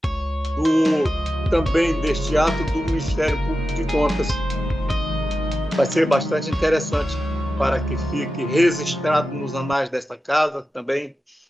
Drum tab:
CC |--------|--------|--------|--------|
HH |x-xxxxx-|x-xxxxx-|x-xxxxx-|x-xxxxx-|
SD |----o---|----o---|----o---|----o---|
BD |o----o-o|o----ooo|o----o-o|o-------|

CC |--x-----|--------|
HH |--------|--------|
SD |o-------|--------|
BD |o-o-----|--------|